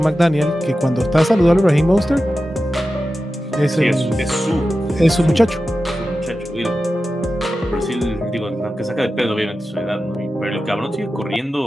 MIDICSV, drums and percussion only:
0, 0, Header, 1, 2, 480
1, 0, Start_track
1, 0, Key_signature, -3, "minor"
1, 0, Tempo, 389610
1, 513, Time_signature, 4, 2, 24, 8
1, 13994, End_track
2, 0, Start_track
2, 0, Title_t, "Drums"
2, 35, Note_on_c, 9, 42, 75
2, 158, Note_off_c, 9, 42, 0
2, 271, Note_on_c, 9, 42, 78
2, 394, Note_off_c, 9, 42, 0
2, 512, Note_on_c, 9, 42, 81
2, 635, Note_off_c, 9, 42, 0
2, 752, Note_on_c, 9, 42, 71
2, 875, Note_off_c, 9, 42, 0
2, 995, Note_on_c, 9, 42, 82
2, 1118, Note_off_c, 9, 42, 0
2, 1235, Note_on_c, 9, 42, 85
2, 1358, Note_off_c, 9, 42, 0
2, 1471, Note_on_c, 9, 39, 108
2, 1476, Note_on_c, 9, 42, 76
2, 1595, Note_off_c, 9, 39, 0
2, 1599, Note_off_c, 9, 42, 0
2, 1599, Note_on_c, 9, 37, 102
2, 1712, Note_off_c, 9, 37, 0
2, 1712, Note_on_c, 9, 37, 70
2, 1835, Note_off_c, 9, 37, 0
2, 1952, Note_on_c, 9, 42, 66
2, 2076, Note_off_c, 9, 42, 0
2, 2080, Note_on_c, 9, 42, 65
2, 2191, Note_off_c, 9, 42, 0
2, 2191, Note_on_c, 9, 42, 77
2, 2315, Note_off_c, 9, 42, 0
2, 2433, Note_on_c, 9, 42, 80
2, 2556, Note_off_c, 9, 42, 0
2, 2673, Note_on_c, 9, 42, 68
2, 2796, Note_off_c, 9, 42, 0
2, 2915, Note_on_c, 9, 42, 79
2, 3038, Note_off_c, 9, 42, 0
2, 3155, Note_on_c, 9, 42, 81
2, 3278, Note_off_c, 9, 42, 0
2, 3391, Note_on_c, 9, 39, 111
2, 3396, Note_on_c, 9, 42, 76
2, 3515, Note_off_c, 9, 39, 0
2, 3519, Note_off_c, 9, 42, 0
2, 3875, Note_on_c, 9, 42, 73
2, 3998, Note_off_c, 9, 42, 0
2, 4111, Note_on_c, 9, 42, 79
2, 4234, Note_off_c, 9, 42, 0
2, 4353, Note_on_c, 9, 42, 83
2, 4476, Note_off_c, 9, 42, 0
2, 4593, Note_on_c, 9, 42, 70
2, 4716, Note_off_c, 9, 42, 0
2, 4835, Note_on_c, 9, 42, 78
2, 4958, Note_off_c, 9, 42, 0
2, 5075, Note_on_c, 9, 46, 63
2, 5198, Note_off_c, 9, 46, 0
2, 5311, Note_on_c, 9, 39, 114
2, 5316, Note_on_c, 9, 42, 77
2, 5435, Note_off_c, 9, 39, 0
2, 5439, Note_off_c, 9, 42, 0
2, 5795, Note_on_c, 9, 42, 75
2, 5918, Note_off_c, 9, 42, 0
2, 6032, Note_on_c, 9, 46, 56
2, 6155, Note_off_c, 9, 46, 0
2, 6273, Note_on_c, 9, 42, 82
2, 6396, Note_off_c, 9, 42, 0
2, 6511, Note_on_c, 9, 42, 69
2, 6635, Note_off_c, 9, 42, 0
2, 6756, Note_on_c, 9, 42, 80
2, 6879, Note_off_c, 9, 42, 0
2, 6995, Note_on_c, 9, 42, 83
2, 7118, Note_off_c, 9, 42, 0
2, 7232, Note_on_c, 9, 39, 108
2, 7236, Note_on_c, 9, 42, 77
2, 7355, Note_off_c, 9, 39, 0
2, 7360, Note_off_c, 9, 42, 0
2, 7715, Note_on_c, 9, 42, 76
2, 7838, Note_off_c, 9, 42, 0
2, 7951, Note_on_c, 9, 42, 80
2, 8074, Note_off_c, 9, 42, 0
2, 8192, Note_on_c, 9, 42, 78
2, 8316, Note_off_c, 9, 42, 0
2, 8432, Note_on_c, 9, 42, 70
2, 8556, Note_off_c, 9, 42, 0
2, 8675, Note_on_c, 9, 42, 79
2, 8799, Note_off_c, 9, 42, 0
2, 8916, Note_on_c, 9, 42, 82
2, 9039, Note_off_c, 9, 42, 0
2, 9152, Note_on_c, 9, 39, 108
2, 9157, Note_on_c, 9, 42, 78
2, 9275, Note_off_c, 9, 39, 0
2, 9279, Note_on_c, 9, 37, 106
2, 9280, Note_off_c, 9, 42, 0
2, 9393, Note_off_c, 9, 37, 0
2, 9393, Note_on_c, 9, 37, 67
2, 9516, Note_off_c, 9, 37, 0
2, 9633, Note_on_c, 9, 42, 67
2, 9756, Note_off_c, 9, 42, 0
2, 9760, Note_on_c, 9, 42, 65
2, 9872, Note_off_c, 9, 42, 0
2, 9872, Note_on_c, 9, 42, 79
2, 9995, Note_off_c, 9, 42, 0
2, 10113, Note_on_c, 9, 42, 76
2, 10236, Note_off_c, 9, 42, 0
2, 10352, Note_on_c, 9, 42, 64
2, 10475, Note_off_c, 9, 42, 0
2, 10596, Note_on_c, 9, 42, 75
2, 10719, Note_off_c, 9, 42, 0
2, 10835, Note_on_c, 9, 42, 79
2, 10958, Note_off_c, 9, 42, 0
2, 11077, Note_on_c, 9, 42, 70
2, 11201, Note_off_c, 9, 42, 0
2, 11556, Note_on_c, 9, 42, 73
2, 11679, Note_off_c, 9, 42, 0
2, 11791, Note_on_c, 9, 42, 72
2, 11915, Note_off_c, 9, 42, 0
2, 12033, Note_on_c, 9, 42, 76
2, 12157, Note_off_c, 9, 42, 0
2, 12273, Note_on_c, 9, 42, 69
2, 12396, Note_off_c, 9, 42, 0
2, 12516, Note_on_c, 9, 42, 73
2, 12639, Note_off_c, 9, 42, 0
2, 12756, Note_on_c, 9, 42, 81
2, 12879, Note_off_c, 9, 42, 0
2, 12992, Note_on_c, 9, 39, 104
2, 12996, Note_on_c, 9, 42, 75
2, 13115, Note_off_c, 9, 39, 0
2, 13119, Note_off_c, 9, 42, 0
2, 13475, Note_on_c, 9, 42, 71
2, 13599, Note_off_c, 9, 42, 0
2, 13712, Note_on_c, 9, 42, 73
2, 13835, Note_off_c, 9, 42, 0
2, 13953, Note_on_c, 9, 42, 73
2, 13994, Note_off_c, 9, 42, 0
2, 13994, End_track
0, 0, End_of_file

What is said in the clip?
McDaniel que cuando está saludable Raheem Mostert es, Sí, es, el- es su. es su muchacho. Su muchacho. El- pero sí, el- digo, lo que saca de pedo, obviamente, su edad, ¿no? Y- pero el cabrón sigue corriendo.